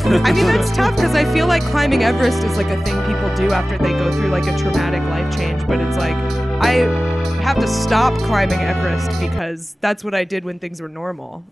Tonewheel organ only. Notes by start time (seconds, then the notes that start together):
Already playing: E5
0.04 A4 G5 C6
0.98 D#5 F#5 B5
1.91 G4 D5 E5 B5
3.79 A4 G5
4.75 F#5
5.69 B4 E5 G5
6.62 G#5 D6
7.56 A4 C6